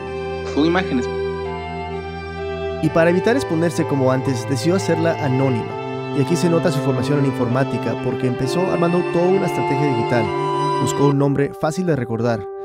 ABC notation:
X:1
M:3/4
L:1/8
Q:1/4=65
K:Am
V:1 name="Violin"
g3 f g e | d2 c2 f2 | e3 d e z | a2 f2 b2 |]
V:2 name="Violin"
c2 B A G2 | A B A G A2 | A2 c B A G | F G A2 G2 |]
V:3 name="Viola"
G4 G2 | G2 G4 | A4 A G | F2 F4 |]
V:4 name="Cello" clef=bass
E,,6 | A,,6 | C,6 | D,6 |]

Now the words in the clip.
con imágenes. Y para evitar exponerse como antes, decidió hacerla anónima. Y aquí se nota su formación en informática porque empezó armando toda una estrategia digital. Buscó un nombre fácil de recordar,